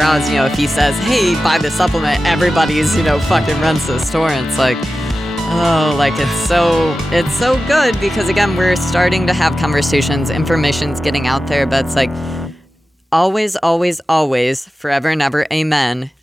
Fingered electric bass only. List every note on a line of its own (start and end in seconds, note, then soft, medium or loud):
0.01 0.37 D2 medium
0.54 0.72 G#1 medium
0.81 0.99 A1 medium
1.08 1.44 A1 medium
1.61 1.79 A1 medium
1.88 2.06 A1 medium
2.15 2.51 G1 medium
2.67 2.86 G1 medium
2.95 3.13 G1 medium
3.22 3.40 E1 medium
3.48 3.66 E1 medium
3.76 4.03 E1 medium
4.03 4.21 D2 medium
4.30 4.66 D2 medium
4.84 5.11 B1 medium
5.11 5.29 A1 medium
5.38 5.74 A1 medium
5.92 6.10 A1 medium
6.19 6.37 A1 medium
6.46 6.82 G1 medium
6.99 7.17 G1 medium
7.26 7.44 F#1 medium
7.53 7.68 E1 medium
7.93 12.42 E1 medium